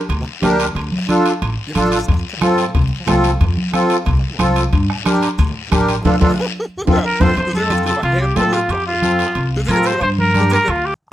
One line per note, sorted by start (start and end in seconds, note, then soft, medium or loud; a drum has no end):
0.09 0.23 D2 medium
0.09 high timbale medium
0.09 long guiro medium
0.42 0.70 D2 medium
0.42 0.66 D4 medium
0.42 0.66 G4 medium
0.42 0.66 A#4 medium
0.42 high conga medium
0.42 high timbale medium
0.42 low timbale medium
0.42 short guiro medium
0.60 high timbale medium
0.60 short guiro medium
0.75 0.89 D2 medium
0.75 high timbale medium
0.75 long guiro medium
0.92 high conga medium
1.09 1.32 D4 medium
1.09 1.32 F4 medium
1.09 1.32 A4 medium
1.09 high conga medium
1.09 high timbale medium
1.09 short guiro medium
1.26 high timbale medium
1.26 short guiro medium
1.42 1.55 A1 medium
1.42 high timbale medium
1.42 long guiro medium
1.75 2.02 A1 medium
1.75 1.98 D4 medium
1.75 1.99 F4 medium
1.75 1.99 A4 medium
1.75 high conga medium
1.75 high timbale medium
1.75 short guiro medium
1.92 high timbale medium
1.92 short guiro medium
2.08 2.22 F2 medium
2.08 bombo low medium
2.08 high timbale medium
2.08 long guiro medium
2.41 2.64 C4 medium
2.41 2.65 F4 medium
2.41 2.65 A4 medium
2.41 bombo rim medium
2.41 high conga medium
2.41 high timbale medium
2.41 short guiro medium
2.58 high timbale medium
2.58 short guiro medium
2.75 2.88 C2 medium
2.75 bombo low medium
2.75 high timbale medium
2.75 long guiro medium
3.07 3.34 C2 medium
3.07 3.30 C4 medium
3.07 3.31 F4 medium
3.07 3.31 A4 medium
3.07 bombo rim medium
3.07 high conga medium
3.07 high timbale medium
3.07 low timbale medium
3.07 short guiro medium
3.24 high timbale medium
3.24 short guiro medium
3.41 3.54 F2 medium
3.41 bombo low medium
3.41 high timbale medium
3.41 long guiro medium
3.57 high conga medium
3.73 3.96 C4 medium
3.73 3.97 F4 medium
3.73 3.97 A4 medium
3.73 bombo rim medium
3.73 high conga medium
3.73 high timbale medium
3.73 short guiro medium
3.90 high timbale medium
3.90 short guiro medium
4.06 4.20 C2 medium
4.06 bombo low medium
4.06 high timbale medium
4.06 long guiro medium
4.39 4.66 C2 medium
4.39 4.63 C4 medium
4.39 4.63 F4 medium
4.39 4.63 A4 medium
4.39 bombo rim medium
4.39 high conga medium
4.39 high timbale medium
4.39 short guiro medium
4.56 high timbale medium
4.56 short guiro medium
4.73 4.86 G2 medium
4.73 bombo low medium
4.73 high timbale medium
4.73 long guiro medium
4.90 bombo rim medium
5.05 5.29 D4 medium
5.05 5.29 G4 medium
5.05 5.29 A#4 medium
5.05 bombo rim medium
5.05 high conga medium
5.05 high timbale medium
5.05 short guiro medium
5.23 high timbale medium
5.23 short guiro medium
5.38 5.52 D2 medium
5.38 bombo low medium
5.38 high timbale medium
5.38 long guiro medium
5.72 5.98 A1 medium
5.72 5.95 D4 medium
5.72 5.95 G4 medium
5.72 5.95 A#4 medium
5.72 bombo low medium
5.72 bombo rim medium
5.72 high conga medium
5.72 high timbale medium
5.72 short guiro medium
5.89 high timbale medium
5.89 short guiro medium
6.05 6.17 D2 medium
6.05 6.16 D4 medium
6.05 6.16 F4 medium
6.05 6.16 A4 medium
6.05 bombo low medium
6.05 high conga loud
6.05 high timbale medium
6.05 long guiro loud
6.21 6.34 D2 medium
6.21 6.32 D4 medium
6.21 6.32 F4 medium
6.21 6.32 A4 loud
6.21 bombo low loud
6.21 high conga loud
6.21 high timbale loud
6.21 long guiro medium
6.87 7.00 F2 medium
6.87 6.98 C4 medium
6.87 6.98 F4 medium
6.87 6.98 A4 medium
6.87 bombo low medium
6.87 high conga medium
6.87 high timbale medium
6.87 long guiro medium
7.05 7.22 A#4 medium
7.20 7.33 F2 medium
7.20 7.32 C4 medium
7.20 7.32 F4 medium
7.20 7.32 A4 medium
7.20 7.37 C5 medium
7.20 bombo low medium
7.20 high conga loud
7.20 high timbale loud
7.37 7.90 F2 medium
7.37 7.53 C5 medium
7.37 high timbale medium
7.37 long guiro medium
7.53 7.85 A4 medium
7.53 high conga medium
7.70 7.93 C4 medium
7.70 7.93 F4 medium
7.70 7.94 A4 medium
7.70 high conga medium
7.70 high timbale medium
7.70 short guiro medium
7.86 8.02 A4 medium
7.86 high timbale medium
7.86 short guiro medium
8.03 8.29 C2 medium
8.03 8.19 F4 medium
8.03 high timbale medium
8.03 long guiro medium
8.20 8.38 G4 medium
8.35 8.63 A2 medium
8.35 8.59 C4 medium
8.35 8.59 F4 medium
8.35 8.59 A4 medium
8.35 8.55 A4 medium
8.35 high conga medium
8.35 high timbale medium
8.35 low timbale medium
8.35 short guiro medium
8.53 8.72 F4 medium
8.53 high timbale medium
8.53 short guiro medium
8.69 9.22 F2 medium
8.69 8.87 G4 medium
8.69 high timbale medium
8.69 long guiro medium
8.87 9.49 F4 medium
9.02 9.25 C4 medium
9.02 9.25 F4 medium
9.02 9.26 A4 medium
9.02 high conga medium
9.02 high timbale medium
9.02 short guiro medium
9.19 high timbale medium
9.19 short guiro medium
9.35 9.62 C2 medium
9.35 high timbale medium
9.35 long guiro medium
9.68 9.95 A2 medium
9.68 9.92 C4 medium
9.68 9.92 F4 medium
9.68 9.92 A4 medium
9.68 9.88 A#4 medium
9.68 high conga medium
9.68 high timbale medium
9.68 short guiro medium
9.85 10.02 C5 medium
9.85 high timbale medium
9.85 short guiro medium
10.01 10.54 G2 medium
10.01 10.10 C5 medium
10.01 high timbale medium
10.01 long guiro medium
10.19 10.50 A#4 medium
10.19 high conga medium
10.34 10.58 D4 medium
10.34 10.58 G4 medium
10.34 10.58 A#4 medium
10.34 high conga medium
10.34 high timbale medium
10.34 short guiro medium
10.51 10.71 A#4 medium
10.51 high timbale medium
10.51 short guiro medium
10.68 10.94 D2 medium
10.68 10.87 F4 medium
10.68 high timbale medium
10.68 long guiro medium
10.85 10.94 G4 medium